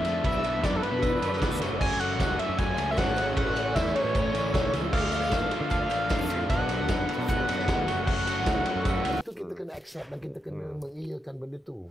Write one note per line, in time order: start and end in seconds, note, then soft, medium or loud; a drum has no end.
0.00 0.19 F2 medium
0.00 0.22 F4 medium
0.00 0.23 D5 medium
0.00 0.25 E5 medium
0.00 0.29 A5 loud
0.00 1.58 A5 medium
0.04 0.23 D3 medium
0.04 0.23 F3 medium
0.04 0.24 A3 medium
0.04 0.23 D4 loud
0.04 snare soft
0.04 ride medium
0.04 tambourine medium
0.24 0.63 B1 loud
0.24 0.43 B2 medium
0.24 0.44 F#3 loud
0.24 0.43 B3 loud
0.24 1.60 D4 medium
0.24 0.44 D4 loud
0.24 1.60 B4 medium
0.24 0.66 E5 loud
0.24 3.34 F#5 medium
0.24 1.05 B5 medium
0.24 kick loud
0.24 ride loud
0.24 tambourine soft
0.44 0.62 B2 medium
0.44 0.63 F#3 medium
0.44 0.63 B3 medium
0.44 0.63 D4 medium
0.44 ride medium
0.44 tambourine medium
0.63 0.80 F#2 medium
0.63 0.82 B2 loud
0.63 0.83 F#3 loud
0.63 0.83 B3 loud
0.63 0.84 D4 loud
0.63 0.76 D5 medium
0.63 kick loud
0.63 snare loud
0.63 ride loud
0.63 tambourine loud
0.76 0.84 A4 medium
0.83 1.01 B2 loud
0.83 1.02 F#3 medium
0.83 1.02 B3 loud
0.83 1.02 D4 loud
0.83 1.61 B4 loud
0.83 ride medium
0.83 tambourine soft
0.92 1.17 B2 loud
1.02 1.21 B2 loud
1.02 1.21 F#3 loud
1.02 1.22 B3 loud
1.02 1.22 D4 loud
1.02 1.43 E6 loud
1.02 kick loud
1.02 ride loud
1.02 tambourine medium
1.21 1.47 F#2 medium
1.21 1.40 B2 medium
1.21 1.41 F#3 medium
1.21 1.41 B3 loud
1.21 1.41 D4 medium
1.21 ride medium
1.21 tambourine medium
1.33 snare soft
1.41 1.60 B2 loud
1.41 1.60 F#3 loud
1.41 1.60 B3 loud
1.41 1.60 D4 loud
1.41 1.62 D6 loud
1.41 kick loud
1.41 snare loud
1.41 ride loud
1.41 tambourine medium
1.51 1.59 D2 medium
1.60 2.20 F#1 medium
1.60 1.79 F#2 medium
1.60 1.80 C#3 loud
1.60 1.80 F#3 loud
1.60 1.82 A3 loud
1.60 4.90 C#4 medium
1.60 1.82 C#4 loud
1.60 4.90 A4 medium
1.60 3.33 C#6 loud
1.60 snare soft
1.60 ride medium
1.60 tambourine medium
1.80 1.99 F#2 medium
1.80 1.99 C#3 loud
1.80 1.99 F#3 loud
1.80 2.00 A3 loud
1.80 2.01 C#4 loud
1.80 2.01 G#5 loud
1.80 kick loud
1.80 crash loud
1.80 tambourine soft
2.00 2.17 F#2 medium
2.00 2.18 C#3 loud
2.00 2.19 F#3 loud
2.00 2.19 A3 loud
2.00 2.20 C#4 medium
2.00 2.41 F#5 loud
2.00 ride medium
2.00 tambourine medium
2.19 2.36 C#2 loud
2.19 2.37 F#2 loud
2.19 2.38 C#3 loud
2.19 2.38 F#3 loud
2.19 2.40 A3 loud
2.19 2.40 C#4 loud
2.19 kick loud
2.19 snare loud
2.19 ride loud
2.19 tambourine medium
2.39 2.57 F#2 medium
2.39 2.57 C#3 medium
2.39 2.58 F#3 medium
2.39 2.59 A3 medium
2.39 2.58 C#4 medium
2.39 2.60 E5 medium
2.39 ride medium
2.39 tambourine soft
2.49 2.74 F#2 loud
2.58 2.78 F#2 medium
2.58 2.78 C#3 loud
2.58 2.79 F#3 loud
2.58 2.80 A3 loud
2.58 2.79 C#4 loud
2.58 2.90 G#5 loud
2.58 kick loud
2.58 ride loud
2.58 tambourine medium
2.77 3.03 C#2 medium
2.77 2.96 F#2 medium
2.77 2.97 C#3 medium
2.77 2.97 F#3 medium
2.77 2.98 A3 loud
2.77 2.98 C#4 medium
2.77 ride medium
2.77 tambourine medium
2.91 2.99 E5 medium
2.97 3.16 F#2 loud
2.97 3.16 C#3 loud
2.97 3.17 F#3 loud
2.97 3.17 A3 loud
2.97 3.17 C#4 loud
2.97 3.37 F#5 loud
2.97 kick loud
2.97 snare loud
2.97 ride loud
2.97 tambourine medium
3.06 3.32 G#1 medium
3.16 3.35 F#2 medium
3.16 3.35 C#3 medium
3.16 3.35 F#3 loud
3.16 3.36 A3 medium
3.16 3.35 C#4 medium
3.16 snare soft
3.16 ride medium
3.16 tambourine medium
3.35 3.76 A1 loud
3.35 3.53 A2 medium
3.35 3.55 E3 loud
3.35 3.55 A3 loud
3.35 3.55 C#4 loud
3.35 3.56 E4 loud
3.35 3.76 F#5 loud
3.35 4.91 G#5 medium
3.35 4.58 C#6 loud
3.35 kick loud
3.35 ride loud
3.35 tambourine soft
3.54 3.73 A2 medium
3.54 3.74 E3 medium
3.54 3.74 A3 medium
3.54 3.74 C#4 medium
3.54 3.75 E4 loud
3.54 ride medium
3.54 tambourine medium
3.74 3.93 E2 loud
3.74 3.93 A2 loud
3.74 3.95 E3 medium
3.74 3.95 A3 loud
3.74 3.94 C#4 medium
3.74 3.95 E4 loud
3.74 3.97 E5 loud
3.74 kick loud
3.74 snare loud
3.74 ride loud
3.74 tambourine loud
3.94 4.12 A2 medium
3.94 4.13 E3 medium
3.94 4.14 A3 medium
3.94 4.14 C#4 medium
3.94 4.14 E4 medium
3.94 4.74 C#5 loud
3.94 ride medium
4.04 4.30 A2 medium
4.14 4.33 A2 loud
4.14 4.33 E3 loud
4.14 4.34 A3 loud
4.14 4.34 C#4 loud
4.14 4.34 E4 loud
4.14 kick loud
4.14 ride loud
4.14 tambourine medium
4.33 4.52 A1 medium
4.33 4.52 A2 medium
4.33 4.53 E3 medium
4.33 4.54 A3 loud
4.33 4.54 C#4 medium
4.33 4.54 E4 medium
4.33 ride medium
4.33 tambourine medium
4.53 4.72 B1 medium
4.53 4.72 A2 loud
4.53 4.73 E3 loud
4.53 4.74 A3 loud
4.53 4.73 C#4 loud
4.53 4.74 E4 loud
4.53 4.72 E6 medium
4.53 kick loud
4.53 snare loud
4.53 ride loud
4.53 tambourine loud
4.73 4.91 C#2 medium
4.73 4.92 A2 medium
4.73 4.93 E3 medium
4.73 4.93 A3 medium
4.73 4.93 C#4 loud
4.73 4.93 E4 medium
4.73 4.94 E6 loud
4.73 snare soft
4.73 ride medium
4.73 tambourine medium
4.93 5.32 D2 loud
4.93 5.11 D3 loud
4.93 5.11 F3 medium
4.93 5.13 A3 medium
4.93 5.13 D4 loud
4.93 7.84 D4 medium
4.93 6.48 F4 medium
4.93 5.12 F4 loud
4.93 5.67 F5 loud
4.93 6.49 A5 medium
4.93 6.46 D6 loud
4.93 kick loud
4.93 crash loud
4.93 tambourine soft
5.12 5.31 D3 medium
5.12 5.30 F3 medium
5.12 5.32 A3 medium
5.12 5.33 D4 medium
5.12 5.33 F4 medium
5.12 ride medium
5.12 tambourine medium
5.31 5.49 A1 loud
5.31 5.51 D3 medium
5.31 5.50 F3 loud
5.31 5.53 A3 loud
5.31 5.52 D4 loud
5.31 5.53 F4 loud
5.31 kick loud
5.31 snare loud
5.31 ride loud
5.31 tambourine loud
5.51 5.71 D3 medium
5.51 5.69 F3 medium
5.51 5.72 A3 medium
5.51 5.72 D4 medium
5.51 5.72 F4 medium
5.51 ride medium
5.51 tambourine soft
5.61 5.86 D3 loud
5.70 5.91 D3 loud
5.70 5.88 F3 loud
5.70 5.92 A3 loud
5.70 5.92 D4 loud
5.70 5.92 F4 loud
5.70 6.45 F5 loud
5.70 kick loud
5.70 ride loud
5.70 tambourine medium
5.89 6.16 A1 medium
5.89 6.10 D3 medium
5.89 6.07 F3 medium
5.89 6.11 A3 loud
5.89 6.11 D4 loud
5.89 ride medium
5.89 tambourine medium
5.93 6.11 F4 loud
6.09 6.30 D3 loud
6.09 6.28 F3 loud
6.09 6.31 A3 loud
6.09 6.31 D4 loud
6.09 6.31 F4 loud
6.09 kick loud
6.09 snare loud
6.09 ride loud
6.09 tambourine loud
6.20 6.45 F2 medium
6.29 6.49 D3 medium
6.29 6.48 F3 medium
6.29 6.51 A3 medium
6.29 6.50 D4 medium
6.29 6.50 F4 loud
6.29 ride medium
6.29 tambourine medium
6.49 6.89 B1 loud
6.49 6.69 B2 medium
6.49 6.71 F#3 loud
6.49 6.70 B3 loud
6.49 6.71 D4 loud
6.49 6.72 F#4 loud
6.49 7.86 A4 medium
6.49 7.24 F#5 loud
6.49 9.21 F#5 medium
6.49 6.91 A5 medium
6.49 7.86 B5 medium
6.49 kick loud
6.49 ride loud
6.49 tambourine soft
6.69 6.88 B2 medium
6.69 6.89 F#3 medium
6.69 6.89 B3 medium
6.69 6.89 D4 loud
6.69 6.90 F#4 loud
6.69 ride medium
6.69 tambourine medium
6.89 7.06 F#2 loud
6.89 7.08 B2 loud
6.89 7.09 F#3 loud
6.89 7.08 B3 loud
6.89 7.09 D4 loud
6.89 7.10 F#4 loud
6.89 7.83 B5 medium
6.89 kick loud
6.89 snare loud
6.89 ride loud
6.89 tambourine loud
7.09 7.27 B2 medium
7.09 7.27 F#3 medium
7.09 7.28 B3 medium
7.09 7.29 D4 medium
7.09 7.29 F#4 medium
7.09 ride medium
7.09 tambourine soft
7.18 7.43 B2 loud
7.28 7.48 B2 loud
7.28 7.49 F#3 loud
7.28 7.49 B3 loud
7.28 7.49 D4 loud
7.28 7.49 F#4 loud
7.28 8.03 F#5 loud
7.28 kick loud
7.28 ride loud
7.28 tambourine medium
7.48 7.73 F#2 medium
7.48 7.68 B2 medium
7.48 7.68 F#3 medium
7.48 7.68 B3 loud
7.48 7.69 D4 medium
7.48 7.69 F#4 medium
7.48 ride medium
7.48 tambourine medium
7.59 snare soft
7.68 7.87 B2 loud
7.68 7.87 F#3 loud
7.68 7.87 B3 loud
7.68 7.87 D4 loud
7.68 7.87 F#4 loud
7.68 kick loud
7.68 snare loud
7.68 ride loud
7.68 tambourine medium
7.77 7.86 D2 medium
7.87 8.46 F#1 medium
7.87 8.06 F#3 loud
7.87 8.07 A3 loud
7.87 8.08 C#4 loud
7.87 9.21 E4 medium
7.87 8.07 F#4 loud
7.87 9.21 A4 medium
7.87 9.21 C#6 loud
7.87 8.81 C#6 loud
7.87 snare soft
7.87 ride medium
7.87 tambourine medium
8.06 8.25 F#3 medium
8.06 8.27 A3 loud
8.06 8.27 C#4 loud
8.06 8.27 F#4 loud
8.06 9.21 F#5 loud
8.06 kick loud
8.06 crash loud
8.06 tambourine soft
8.26 8.44 F#3 loud
8.26 8.46 A3 loud
8.26 8.46 C#4 medium
8.26 8.46 F#4 loud
8.26 ride medium
8.26 tambourine medium
8.46 8.63 C#2 loud
8.46 8.65 F#3 loud
8.46 8.66 A3 loud
8.46 8.67 C#4 loud
8.46 8.66 F#4 loud
8.46 kick loud
8.46 snare loud
8.46 ride loud
8.46 tambourine loud
8.65 8.85 F#3 medium
8.65 8.86 A3 loud
8.65 8.85 C#4 loud
8.65 8.86 F#4 medium
8.65 ride medium
8.65 tambourine soft
8.75 9.00 F#2 loud
8.85 9.04 F#3 loud
8.85 9.06 A3 loud
8.85 9.05 C#4 loud
8.85 9.05 F#4 loud
8.85 9.21 E6 loud
8.85 kick loud
8.85 ride loud
8.85 tambourine medium
9.05 9.21 C#2 medium
9.05 9.21 F#3 medium
9.05 9.21 A3 loud
9.05 9.21 C#4 medium
9.05 9.21 F#4 loud
9.05 ride medium
9.05 tambourine medium